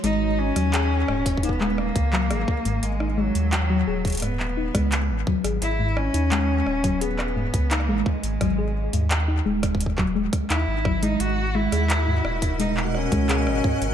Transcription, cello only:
X:1
M:4/4
L:1/16
Q:1/4=86
K:B
V:1 name="Cello"
D2 C6 B,2 A,6 | G,2 F,6 B,6 z2 | E2 C6 B,4 A,2 G,2- | G,4 z8 E3 D |
F2 E6 D2 C6 |]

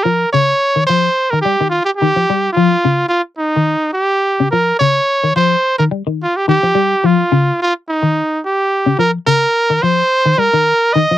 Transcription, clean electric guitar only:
X:1
M:4/4
L:1/16
Q:"Swing 16ths" 1/4=108
K:Dblyd
V:1 name="Clean electric guitar" clef=bass
F,2 D,2 z E, F,2 z E, G, E,2 z E, F, | G,2 F,2 D,2 z3 E,2 z4 D, | F,2 D,2 z E, F,2 z E, G, E,2 z E, F, | G,2 F,2 D,2 z3 E,2 z4 D, |
F,2 D,2 z E, F,2 z E, G, E,2 z E, F, |]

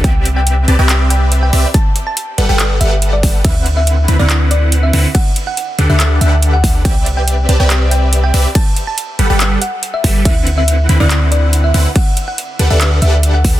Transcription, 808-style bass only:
X:1
M:4/4
L:1/16
Q:1/4=141
K:G
V:1 name="808-style bass" clef=bass
C,,6 C,, C,,6- C,, C,, z | z6 G,,, G,,,3 G,,,6 | D,,6 D,, D,,6- D,, D,, z | z6 D,, D,,3 D,,6 |
C,,6 C,, C,,6- C,, C,, z | z6 G,,, G,,,3 z4 G,,,2 | D,,6 D,, D,,6- D,, D,, z | z6 D,, D,,3 D,,6 |]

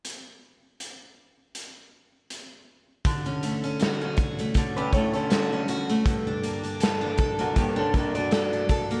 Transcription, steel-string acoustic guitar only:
X:1
M:4/4
L:1/16
Q:"Swing 16ths" 1/4=80
K:D
V:1 name="Steel-string acoustic guitar"
z16 | D, C A, C F C F A, D, C A, C F C F A, | G,, D _B, D A D A B, G,, D B, D A D A B, |]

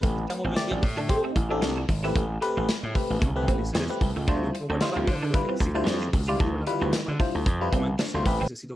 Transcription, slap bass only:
X:1
M:4/4
L:1/16
Q:"Swing 16ths" 1/4=113
K:Ddor
V:1 name="Slap bass" clef=bass
A,,,2 z A,,, z A,,, A,,3 z A,,,2 C,,2 ^G,,,2 | A,,,2 z A,,, z A,, z A,,, C,,2 A,,,2 E,, z C,, ^C,, | D,,2 z D,, z D,, D,3 z D,,2 F,,2 ^C,,2 | D,,2 z D,, z D, z D,, F,,2 C,,2 z D,, A,,, ^G,,, |]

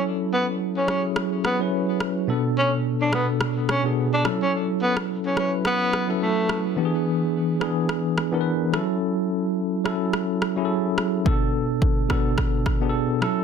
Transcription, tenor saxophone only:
X:1
M:4/4
L:1/16
Q:"Swing 16ths" 1/4=107
K:F#m
V:1 name="Tenor saxophone"
z2 B, z2 C C z3 B, z4 z | z2 C z2 D B, z3 C z2 D z C | z2 B, z2 C C z B,3 z A,3 z | z16 |
z16 | z16 |]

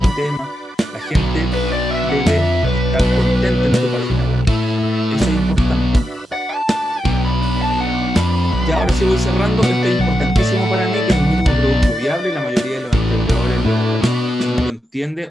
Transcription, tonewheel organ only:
X:1
M:4/4
L:1/8
Q:1/4=82
K:Bm
V:1 name="Tonewheel organ"
[DFBd] [DFBd] [DFBd] [DFBd] [DFBd] [DFBd] [DBd] [DFBd] | [DFBd] [DFBd] [DFBd] [DFBd] [A,EAe] [A,EAe] [DFBd] [DFBd] | [DFBe] [DFBd] [DFBd] [DFBd] [DFBd] [DFBd] [DBd] [DFBd] | [DFBd] [DFBd] [DFBd] [DFBd] [A,EAe] [A,EAe] [DFBd] [DFBd] |
[DFBd] [DFBd] [DFBd] [DFBd] [DFBd] [DFBd] [DFBd] [DFBd] |]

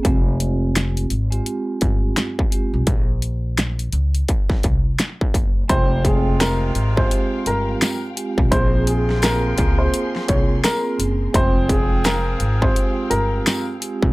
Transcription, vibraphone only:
X:1
M:4/4
L:1/16
Q:"Swing 16ths" 1/4=85
K:Fm
V:1 name="Vibraphone"
[A,CFG]6 z [A,CFG]6 z [A,CFG]2 | z16 | [A,CFg]6 z [A,CFG]6 z [A,CFG]2 | [B,CFA]6 [B,CFA]6 [B,CA]2 [B,CDA]2 |
[A,CFg]6 z [A,CFG]6 z [A,CFG]2 |]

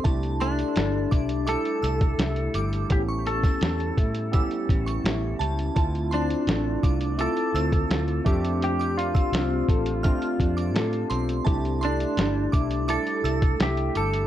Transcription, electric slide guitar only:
X:1
M:4/4
L:1/8
Q:1/4=84
K:C
V:1 name="Electric slide guitar"
z D3 A4 | G A6 z | z D3 A4 | G F6 z |
z D3 A2 G A |]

